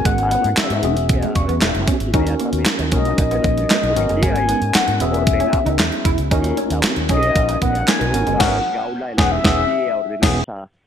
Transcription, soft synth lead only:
X:1
M:4/4
L:1/16
Q:1/4=115
K:Elyd
V:1 name="Soft synth lead"
f4 e4 z8 | z6 d2 d8 | g4 f2 e8 z2 | z6 d4 f2 g4 |
f4 z2 f e6- e z2 |]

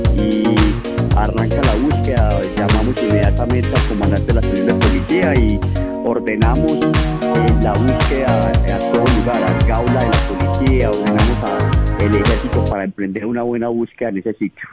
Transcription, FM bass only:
X:1
M:4/4
L:1/16
Q:1/4=113
K:Bbm
V:1 name="FM bass" clef=bass
B,,,2 z B,, B,,2 z B,,, B,,,2 B,,,2 z2 G,,,2 | A,,,2 z A,, A,,2 z A,,, A,,,2 G,,,2 z2 F,,,2 | G,,,2 z G,, G,,2 z G,, G,,,2 G,,,2 z4 | E,,2 z E, E,2 z E,, E,,2 A,,,2 z2 B,,,2 |
B,,,2 z B,, B,,2 z B,,, B,,,2 B,,,2 z2 G,,,2 | A,,,2 z A,, A,,2 z A,,, A,,,2 G,,,2 z2 F,,,2 |]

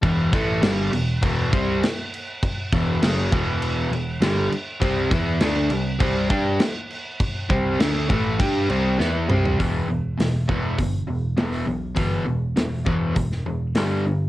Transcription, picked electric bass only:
X:1
M:4/4
L:1/8
Q:1/4=101
K:Em
V:1 name="Picked electric bass" clef=bass
E,,, A,,, G,,, E,,, E,,, C,, z2 | z E,,, F,,, E,,,2 E,,, G,,, z | C,, E,, D,, C,, C,, G,, z2 | z C,, D,, A,,, G,, C,, E,, C,, |
E,,, E,,, E,,, E,,, G,,, E,,, E,,, B,,, | G,,, E,,, E,,, E,, E,,, E,,, G,,,2 |]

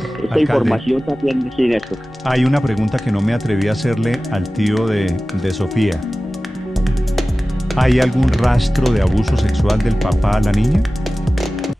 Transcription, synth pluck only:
X:1
M:4/4
L:1/16
Q:1/4=143
K:D#phr
V:1 name="Synth pluck"
z16 | z16 | F D z F, A, z D F D z F, A, z D F D | z F, A, z D F D z F, A, F, D c A, F, F |
F, z F C z F, F, F, z F C z F, F, F, z | F C z F, F, F, z F C z F, F, F, z F C | z F, F, F, z F C z F, F, F, z F C z F, |]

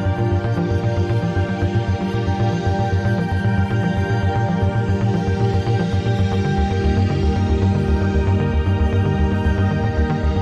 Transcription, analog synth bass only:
X:1
M:4/4
L:1/16
Q:1/4=115
K:Gm
V:1 name="Analog synth bass" clef=bass
G,, B,, G,, B,, F, G,, B,, G,, B,, F, G,, G, G,, B,, G,, G, | B,, G,, B,, F, G,, B,, G,, B,, F, G,, B,, G,, B,, F, G,, B,, | G,, B,, F, G,, B,, G,, B,, F, G,, B,, G,, B,, F, G,, B,, G,, | G,, D, E,, G,, E,, G,, D, E,, G,, E,, G,, D, E,, G,, E,, G,, |
D, E,, G,, E,, G,, D, E,, G,, E,, G,, E, A,, E,, E, E,, G,, |]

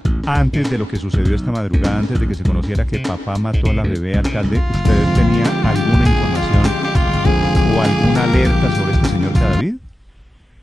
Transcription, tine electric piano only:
X:1
M:4/4
L:1/8
Q:"Swing 16ths" 1/4=100
K:Amix
V:1 name="Tine electric piano" clef=bass
z8 | z8 | [K:Fdor] [D,F,A,CF]8 | [D,F,A,CF]8 |]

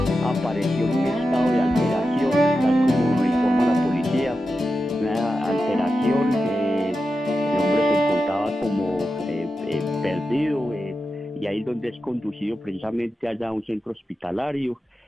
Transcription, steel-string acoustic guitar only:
X:1
M:4/4
L:1/16
Q:1/4=102
K:Ddor
V:1 name="Steel-string acoustic guitar"
[E,,B,,E,G,DE]2 [E,G,DE]2 [E,,B,,E,G,DE]2 [E,G,DE] [E,G,DE]2 [E,G,DE] [E,G,DE]2 [E,,B,,E,G,DE] [E,G,DE]2 [E,G,DE] | [E,,B,,E,G,DE]2 [E,G,DE]2 [E,,B,,E,G,DE]2 [E,G,DE] [E,G,DE]2 [E,G,DE] [E,G,DE]2 [E,,B,,E,G,DE] [E,G,DE]2 [E,G,DE] | [D,A,DF]2 [D,A,DF]2 [D,A,DF]2 [D,A,DF] [A,DF]2 [A,DF] [D,A,DF]2 [D,A,DF] [A,DF]2 [A,DF] | [D,A,DF]2 [D,A,DF]2 [D,A,DF]2 [D,A,DF] [A,DF]2 [A,DF] [D,A,DF]2 [D,A,DF] [A,DF]2 [A,DF] |
[D,A,DF]16 |]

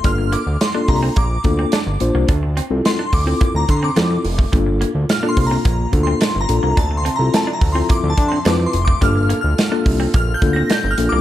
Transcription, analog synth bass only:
X:1
M:4/4
L:1/16
Q:1/4=107
K:Gdor
V:1 name="Analog synth bass" clef=bass
G,,,3 D,, z2 C,,2 B,,,2 D,,2 z G,,, B,,, C,, | D,,3 C,, z2 D,,2 z D,, D,2 F,,2 F,,,2 | G,,,3 D,, z2 C,,2 B,,,2 D,,2 z G,,, B,,, C,, | D,,3 C,, z2 D,,2 z D,, D,2 F,,2 F,,,2 |
G,,,3 D,, z2 C,,2 B,,,2 D,,2 z G,,, B,,, C,, |]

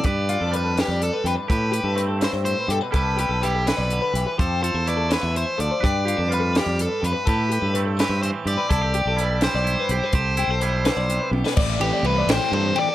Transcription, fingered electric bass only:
X:1
M:6/8
L:1/16
Q:3/8=83
K:C
V:1 name="Fingered electric bass" clef=bass
G,,3 F,,4 F,,2 z F,, z | A,,3 G,,4 G,,2 z G,, z | C,,3 B,,,4 B,,,2 z B,,, z | F,,3 E,,4 E,,2 z D,, z |
G,,3 F,,4 F,,2 z F,, z | A,,3 G,,4 G,,2 z G,, z | C,,3 B,,,4 B,,,2 z B,,, z | C,,3 B,,,4 B,,,2 z B,,, z |
A,,,2 A,,, z C,,2 A,,, z G,,2 z2 |]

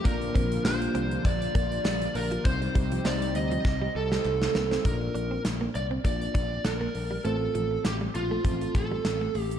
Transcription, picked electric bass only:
X:1
M:4/4
L:1/8
Q:"Swing 16ths" 1/4=100
K:Bb
V:1 name="Picked electric bass" clef=bass
B,,, B,,, B,,, C,, B,,, B,,, B,,, B,,, | C,, C,, C,, D,, C,, C,, C,, C,, | B,,, B,,, B,,, C,, B,,, B,,, B,,, B,,, | A,,, A,,, A,,, B,,, A,,, A,,, A,,, A,,, |]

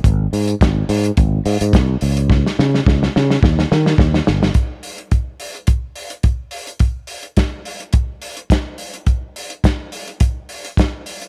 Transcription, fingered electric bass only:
X:1
M:4/4
L:1/16
Q:1/4=106
K:D#phr
V:1 name="Fingered electric bass" clef=bass
G,,,2 G,,2 G,,,2 G,,2 G,,,2 G,, G,, ^B,,,2 C,,2- | C,,2 C,2 C,,2 C,2 D,,2 D,2 D,,2 =G,,,2 | z16 | z16 |
z16 |]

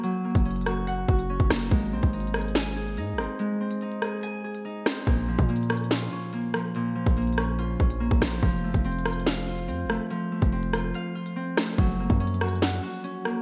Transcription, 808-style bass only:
X:1
M:4/4
L:1/16
Q:1/4=143
K:Bbm
V:1 name="808-style bass" clef=bass
z3 G,,,6- G,,, G,,,3 G,,, G,,,2 | A,,,2 B,,, A,,,8- A,,, A,,3/2 A,,,3/2 z | z16 | B,,,3 B,,6- B,, z6 |
z3 B,,,6- B,,, B,,,3 B,,, B,,,2 | F,,,2 G,,, F,,,8- F,,, F,,3/2 F,,,3/2 z | z3 F,,,4- F,,, z8 | G,,,3 G,,6- G,, z6 |]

